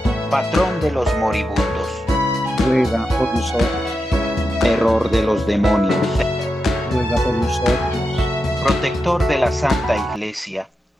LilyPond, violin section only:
\new Staff \with { instrumentName = "Violin section" } { \time 4/4 \key fis \dorian \tempo 4 = 118 e''8 e''4 r2 r8 | b''8. gis''8. fis''8 gis''8. fis''8. e''8~ | e''8. e''8. cis''4 r4. | e''8 cis''8 cis''8 a''4 gis''4 fis''8 |
e''8 e''4 r2 r8 | }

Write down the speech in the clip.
Patrón de los moribundos, ruega por nosotros Error de los demonios. Ruega por nosotros. Protector de la Santa Iglesia.